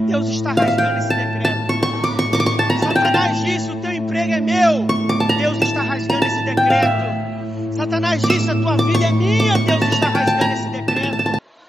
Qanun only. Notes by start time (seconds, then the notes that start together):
Already playing: A5
0.57 F5
0.62 E5
0.68 F5
0.78 G5
1.10 A5
1.45 A5
1.69 C#6
1.83 C#6
2.04 D6
2.19 C#6
2.33 C#6 D6
2.40 D6
2.46 C#6
2.59 A5
2.70 A#5
2.82 A5
2.90 A5
2.95 G5
3.05 A#5
3.14 A5
4.89 C#6
5.09 D6
5.20 A5
5.29 A#5
5.62 A5
6.10 A#5
6.22 A5
6.57 G5
6.70 F5
6.82 E5
8.24 D6
8.30 E6
8.79 D6
8.94 C#6
9.40 D6
9.55 C#6
9.68 A#5
9.82 A5
9.92 A#5
10.02 A5
10.15 G5
10.27 A5
10.41 A#5
10.88 A5
10.96 A5
11.03 A5
11.13 A5
11.19 A5
11.26 A5
11.34 A5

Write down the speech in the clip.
Deus está rasgando esse decreto. Satanás disse: O teu emprego é meu. Deus está rasgando esse decreto. Satanás disse: A tua vida é minha. Deus está rasgando esse decreto.